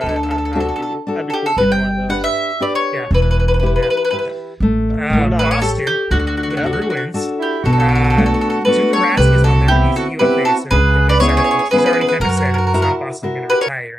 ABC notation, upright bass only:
X:1
M:3/4
L:1/8
Q:1/4=118
K:D
V:1 name="Upright bass" clef=bass
D,,4 z2 | G,,,4 z2 | E,,,4 z2 | A,,,2 A,,,4 |
D,,4 z2 | [K:Bm] B,,,4 z2 | =C,,4 z2 | C,,4 z2 |
F,,4 z2 |]